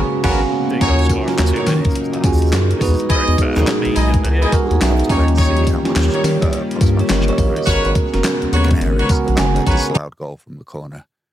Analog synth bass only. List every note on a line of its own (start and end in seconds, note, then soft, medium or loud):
0.24 0.45 G#1 medium
0.81 1.16 D#2 loud
1.39 1.52 D#2 loud
1.67 1.80 D#3 loud
2.24 2.54 D#2 medium
2.53 2.74 F#2 medium
2.81 2.95 E2 loud
3.28 3.35 E2 loud
3.56 3.64 D#2 medium
3.85 3.89 B1 medium
3.96 4.17 B1 medium
4.24 4.45 C#2 loud
4.71 4.78 D#2 loud
4.81 5.02 B1 medium
5.10 5.65 D#2 medium
5.96 6.09 D#2 medium
6.24 6.37 D#3 loud
6.81 7.02 G2 medium
7.10 7.31 G1 medium
7.38 7.52 A#1 medium
7.67 7.80 G#1 loud
7.85 7.93 G#1 loud
8.14 8.21 F#1 medium
8.42 8.46 D#2 soft
8.52 8.74 D#2 medium
8.81 9.02 G#1 medium
9.29 9.36 A#1 medium
9.39 9.60 F#1 medium
9.67 9.80 A#1 medium